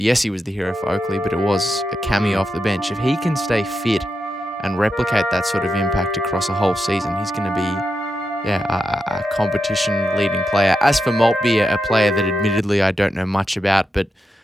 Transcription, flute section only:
0.65 2.03 F5 soft
2.07 2.77 F5 soft
2.78 4.70 F5 soft
4.93 6.29 F5 soft
6.30 7.00 F5 soft
7.02 9.09 F5 soft
9.10 11.20 D#5 soft
11.21 11.89 D#5 soft
11.90 12.59 D#5 soft

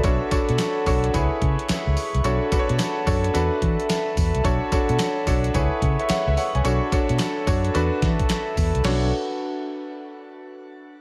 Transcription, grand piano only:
0.00 0.28 D4 medium
0.00 0.28 F#4 medium
0.00 0.20 B4 medium
0.04 0.28 A4 medium
0.04 0.28 C#5 loud
0.31 0.79 D4 medium
0.31 0.80 F#4 medium
0.31 0.80 A4 medium
0.31 0.80 C#5 loud
0.86 1.14 D4 medium
0.86 1.14 F#4 medium
0.86 1.14 A4 medium
0.86 1.13 C#5 loud
1.14 2.07 E4 loud
1.14 2.07 G#4 medium
1.14 2.07 B4 medium
1.14 2.07 C#5 medium
2.24 2.48 D4 medium
2.24 2.48 F#4 medium
2.24 2.49 A4 medium
2.24 2.49 C#5 medium
2.51 3.00 D4 medium
2.51 3.00 F#4 medium
2.51 3.00 A4 medium
2.51 2.60 B4 medium
2.59 3.03 C#5 loud
3.06 3.32 D4 medium
3.06 3.33 F#4 medium
3.06 3.33 A4 medium
3.06 3.35 C#5 loud
3.34 4.27 D4 medium
3.34 4.27 F#4 medium
3.34 4.27 A4 medium
3.34 4.27 B4 medium
4.44 4.68 D4 medium
4.44 4.68 F#4 medium
4.44 4.68 A4 medium
4.44 4.69 C#5 loud
4.72 5.20 D4 medium
4.72 5.20 F#4 medium
4.72 5.20 A4 medium
4.72 5.20 C#5 loud
5.27 5.54 D4 medium
5.27 5.54 F#4 medium
5.27 5.55 A4 medium
5.27 5.54 C#5 medium
5.54 6.47 E4 medium
5.54 6.47 G#4 medium
5.54 5.82 B4 medium
5.54 5.82 C#5 loud
6.00 6.09 B4 medium
6.00 6.09 E5 medium
6.10 6.27 C#5 medium
6.10 6.26 F#5 medium
6.27 6.37 B4 medium
6.27 6.37 E5 medium
6.38 6.54 C#5 medium
6.38 6.54 F#5 medium
6.55 6.64 C#5 medium
6.55 6.81 G#5 medium
6.64 6.88 D4 medium
6.64 6.88 F#4 medium
6.64 6.89 A4 medium
6.64 6.89 C#5 medium
6.92 7.40 D4 medium
6.92 7.40 F#4 medium
6.92 7.40 A4 medium
6.92 7.41 C#5 loud
7.47 7.73 D4 medium
7.47 7.73 F#4 medium
7.47 7.74 A4 medium
7.47 7.75 C#5 loud
7.74 8.67 D4 loud
7.74 8.67 F#4 medium
7.74 8.68 A4 medium
7.74 8.68 B4 loud
8.85 9.10 D4 medium
8.85 9.10 F#4 medium
8.85 9.10 A4 medium
8.85 9.10 C#5 medium

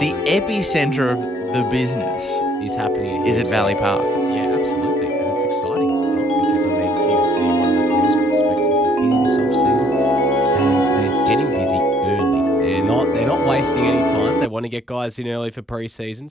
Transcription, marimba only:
0.41 0.58 A4 medium
0.67 0.85 G4 medium
0.81 0.98 C4 medium
1.08 1.25 F#4 medium
1.48 1.65 F#4 medium
2.01 2.19 A#4 medium
2.28 2.46 G#4 medium
2.41 2.59 C#4 medium
2.82 2.99 F#4 medium
3.09 3.26 D4 medium
3.22 3.39 F#4 medium
3.49 3.66 C#5 medium
3.76 3.93 B4 medium
4.02 4.20 A4 medium
4.16 4.33 C#4 medium
4.43 4.60 F#4 medium
4.69 4.87 D4 medium
4.83 5.00 F#4 medium
5.10 5.27 C#5 medium
5.36 5.54 B4 medium
5.63 5.81 A4 medium
5.77 5.94 C#4 medium
6.03 6.21 D#4 medium
6.30 6.47 D4 medium
6.43 6.61 D#4 medium
6.70 6.88 C5 medium
6.97 7.14 G#4 loud
7.24 7.41 F4 medium
7.37 7.55 C4 loud
7.64 7.81 D#4 medium
7.90 8.08 D4 medium
8.03 8.21 D#4 medium
8.30 8.48 C5 medium
8.57 8.75 G#4 loud
8.84 9.02 F4 medium
8.97 9.15 C4 loud
9.25 9.42 F#4 medium
9.51 9.69 E4 medium
9.65 9.82 F#4 medium
9.92 10.09 C#5 medium
10.18 10.36 B4 loud
10.45 10.63 G#4 medium
10.59 10.76 C#4 loud
10.86 11.03 F#4 medium
11.12 11.30 E4 medium
11.26 11.43 F#4 medium
11.52 11.70 C#5 medium
11.79 11.97 B4 medium
12.06 12.23 G#4 medium
12.19 12.37 C#4 loud
12.46 12.64 E4 medium
12.73 12.90 D4 medium
12.86 13.04 E4 medium
13.13 13.31 C#5 medium
13.40 13.57 B4 medium
13.67 13.84 A4 medium
13.80 13.97 C#4 medium
14.07 14.24 E4 medium
14.33 14.45 D4 medium

